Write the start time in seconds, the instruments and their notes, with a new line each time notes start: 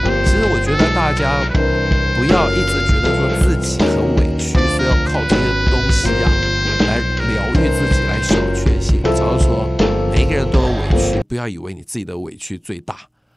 0.03 fretless electric bass G1, grand piano F3 A#3 C4 G4, ride
0.08 muted trumpet C5
0.27 kick
0.43 ride
0.67 muted trumpet A4
0.79 fretless electric bass B1, snare, hi-hat pedal, ride
1.17 muted trumpet A#4, ride
1.40 snare
1.49 muted trumpet B4
1.55 fretless electric bass C2, grand piano E3 C4 D4 A#4, muted trumpet C5, kick, ride
1.91 kick, ride
2.29 fretless electric bass F#1, grand piano F#3 C#4 F4 A4, muted trumpet F5, snare, hi-hat pedal, ride
2.37 grand piano A#4
2.67 ride
2.89 kick
3.04 fretless electric bass C2, grand piano E3 F3 C4 A4, ride
3.28 snare
3.41 kick, ride
3.63 ride
3.79 fretless electric bass D#2, grand piano F#3 C#4 D#4 A#4, snare, hi-hat pedal, ride
4.17 kick, ride
4.39 ride
4.55 fretless electric bass D2, grand piano F3 C4 D4 C5, muted trumpet D5, kick, ride
4.79 muted trumpet A#4
4.91 kick, ride
5.06 muted trumpet C5
5.14 muted trumpet B4, ride
5.29 fretless electric bass G#1, grand piano F#3 B3 C#4 B4, snare, hi-hat pedal, ride
5.67 kick, ride
5.89 kick, ride
6.03 fretless electric bass G1, grand piano F3 A#3 C4 A#4, muted trumpet C5, ride
6.27 kick, snare
6.42 ride
6.65 snare
6.79 fretless electric bass B1, snare, hi-hat pedal, ride
7.17 muted trumpet A#4, ride
7.55 fretless electric bass C2, grand piano E3 C4 D4 A#4, muted trumpet C5, kick, ride
7.91 kick, ride
8.13 ride
8.29 fretless electric bass F#1, grand piano F#3 C#4 F4 A#4, snare, hi-hat pedal, ride
8.66 kick, ride
8.89 kick, ride
9.04 fretless electric bass C2, grand piano F3 C4 E4 A4, ride
9.41 kick, ride
9.79 fretless electric bass G1, grand piano F3 A#3 C4 A4, snare, hi-hat pedal, ride
10.16 kick, ride
10.54 fretless electric bass G1, kick, crash
10.90 grand piano F3 A#3 C4 A4, kick, ride
11.13 ride